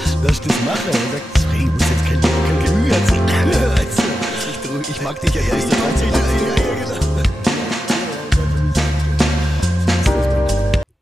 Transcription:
Already playing: synth texture C5
0.05 fingered electric bass D#2, closed hi-hat, maracas
0.29 kick, maracas
0.49 snare, closed hi-hat, maracas
0.73 snare, maracas
0.92 snare, closed hi-hat, maracas
1.16 maracas
1.35 fingered electric bass D#2, kick, closed hi-hat, maracas
1.59 maracas
1.79 fingered electric bass D#2, snare, closed hi-hat, maracas
2.03 maracas
2.22 felt piano A#3 C4 F4 G4, snare, closed hi-hat, maracas
2.46 maracas
2.66 fingered electric bass D#2, closed hi-hat, maracas
2.90 fingered electric bass G2, snare, maracas
3.09 fingered electric bass F2, felt piano A3 C4 F4 G4, kick, closed hi-hat, maracas
3.33 maracas
3.52 fingered electric bass C2, closed hi-hat, maracas
3.76 kick, maracas
3.96 snare, closed hi-hat, maracas
4.21 snare, maracas
4.40 closed hi-hat, maracas
4.64 closed hi-hat, maracas
4.84 closed hi-hat, maracas
5.07 maracas
5.27 fingered electric bass F1, kick, closed hi-hat, maracas
5.51 felt piano A3 C4 F4 G4, maracas
5.71 snare, closed hi-hat, maracas
5.95 fingered electric bass C2, maracas
6.14 fingered electric bass C2, felt piano A3 C4 F4 G4, closed hi-hat, maracas
6.38 closed hi-hat, maracas
6.57 felt piano C4 D4 F4 G#4, kick, closed hi-hat, maracas
6.82 maracas
7.01 fingered electric bass D2, closed hi-hat, maracas
7.25 kick, maracas
7.44 snare, closed hi-hat, maracas
7.69 snare, maracas
7.88 snare, closed hi-hat, maracas
8.12 maracas
8.32 fingered electric bass D2, kick, closed hi-hat, maracas
8.57 maracas
8.75 fingered electric bass D2, snare, closed hi-hat, maracas
8.99 maracas
9.19 snare, closed hi-hat, maracas
9.43 maracas
9.62 fingered electric bass F2, closed hi-hat, maracas
9.87 snare, maracas
10.05 fingered electric bass C2, felt piano A#3 D4 D#4 G4, vibraphone D5, kick, closed hi-hat, maracas
10.30 maracas
10.49 fingered electric bass G1, closed hi-hat, maracas
10.73 kick, maracas

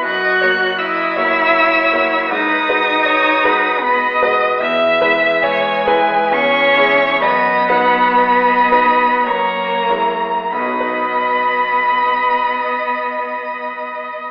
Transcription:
0.02 grand piano F#2, cello F#4, violin D#5 F#6
0.41 grand piano A#3 F#4 C#5, violin C#5
0.78 cello E4, violin D#5 E6
1.16 grand piano A#3 F#4 C#5, violin C#5
1.92 grand piano A#3 F#4 C#5
2.29 grand piano G#2, cello D#4, violin B4 D#6
2.69 grand piano G#3 F#4 B4, violin D#5
3.06 violin C#5
3.44 grand piano G#3 F#4 B4, violin B4
3.82 cello B3, violin D#5 B5
4.21 grand piano G#3 F#4 B4
4.60 grand piano E2, violin E5
5.01 grand piano G#3 E4 B4
5.41 cello G#3, violin C#5 G#5
5.87 grand piano G#3 E4 B4, violin B4
6.32 grand piano E2, cello C#4, violin C#5 C#6
6.76 grand piano G#3 E4 G#4
7.22 grand piano F#2, cello B3, violin D#5 B5
7.69 grand piano F#3 D#4 B4, violin F#5
8.18 violin D#5
8.72 grand piano F#3 D#4 B4
9.26 grand piano F#2, cello A#3, violin C#5 A#5
9.89 grand piano G#3 E4 C#5
10.52 grand piano B1, cello B3, violin D#5 B5
10.59 grand piano B2
10.66 grand piano F#3
10.73 grand piano D#4
10.80 grand piano B4
10.87 grand piano D#5

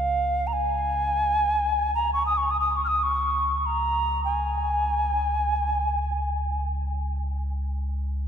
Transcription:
Already playing: synth drone C#2, ocarina F5
0.47 ocarina A#5
0.53 ocarina G#5
1.95 ocarina A#5
2.13 ocarina C#6
2.26 ocarina D#6
2.37 ocarina C#6
2.51 ocarina D#6
2.60 ocarina D#6
2.70 ocarina D#6
2.76 ocarina C#6
2.85 ocarina D#6 F6
3.03 ocarina C#6
3.58 ocarina C#6
3.66 ocarina A#5
4.25 ocarina G#5

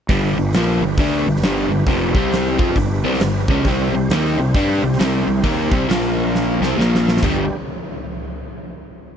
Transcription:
0.09 fingered electric bass G1, overdriven electric guitar G2 D3 G3, tonewheel organ B3 D4 G4 B4, kick, open hi-hat
0.38 fingered electric bass G1, overdriven electric guitar G2 D3
0.53 fingered electric bass A#1, overdriven electric guitar A#2 F3 A#3, snare, open hi-hat
0.81 fingered electric bass G1, overdriven electric guitar G2 D3
0.97 fingered electric bass D2, overdriven electric guitar D3 A3 D4, kick, open hi-hat
1.27 fingered electric bass G1, overdriven electric guitar G2 D3
1.36 snare
1.42 fingered electric bass G1, overdriven electric guitar G2 D3 G3, snare, open hi-hat
1.70 fingered electric bass G1, overdriven electric guitar G2 D3
1.87 fingered electric bass F1, overdriven electric guitar F2 C3 F3, kick, open hi-hat
2.14 fingered electric bass C2, overdriven electric guitar C3 G3 C4, tonewheel organ G3 C4 G4 C5, kick
2.32 snare, open hi-hat
2.59 fingered electric bass F2, overdriven electric guitar F3 C4 F4, tonewheel organ C4 D#4 G#4 C5, kick
2.70 tonewheel organ B3 D4 G4 B4
2.76 fingered electric bass G1, overdriven electric guitar G2 D3, kick, open hi-hat
3.04 fingered electric bass C2, overdriven electric guitar C3 G3 C4
3.14 snare
3.20 fingered electric bass G1, overdriven electric guitar G2 D3, snare, open hi-hat
3.48 fingered electric bass C#2, overdriven electric guitar C#3 G#3 C#4, kick
3.64 fingered electric bass C2, overdriven electric guitar C3 G3 C4, tonewheel organ G3 C4 G4 C5, kick, open hi-hat
3.92 fingered electric bass C2, overdriven electric guitar C3 G3
4.09 fingered electric bass D#2, overdriven electric guitar D#3 A#3 D#4, snare, open hi-hat
4.38 fingered electric bass C2, overdriven electric guitar C3 G3
4.55 fingered electric bass G2, overdriven electric guitar G3 D4 G4, kick, open hi-hat
4.83 fingered electric bass C2, overdriven electric guitar C3 G3
4.93 snare
4.99 fingered electric bass C2, overdriven electric guitar C3 G3 C4, snare, open hi-hat
5.27 fingered electric bass C2, overdriven electric guitar C3 G3
5.44 fingered electric bass D#2, overdriven electric guitar D#3 A#3 D#4, kick, open hi-hat
5.72 fingered electric bass C2, overdriven electric guitar C3 G3 C4, kick
5.89 fingered electric bass A#1, overdriven electric guitar A#2 F3 A#3, tonewheel organ F3 A#3 F4 A#4, snare, open hi-hat
6.35 snare
6.61 fingered electric bass C2, overdriven electric guitar C3 G3 C4, snare
6.78 fingered electric bass A#1, overdriven electric guitar A#2 F3 A#3, tonewheel organ F3 A#3 F4 A#4, snare
6.95 snare
7.08 snare
7.17 snare
7.22 fingered electric bass G1, overdriven electric guitar G2 D3 G3, tonewheel organ G3 B3 D4 G4, kick, floor tom, crash

